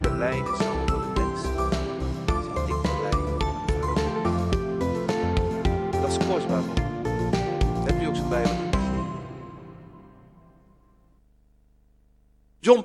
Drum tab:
CC |----------------|----------------|----------------|--------------x-|
HH |x-xxx-xxx-xxx-ox|x-xxx-xxx-xxx-ox|x-xxx-oxx-xxx-ox|x-xxx-xxx-xxx---|
SD |----o-------o---|----o-------o---|----o-------o---|----o-------o---|
BD |o-----o-o-------|o-----o-o-o-----|o-----o-o-------|o-----o-o-----o-|

CC |----------------|
HH |----------------|
SD |----------------|
BD |----------------|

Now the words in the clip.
beleiden zal voor de mensen, zal ik beleiden voor mijn vader in de hemel. Dat is kostbaar voor me. Hebt u ook zo'n Bijbeltje? John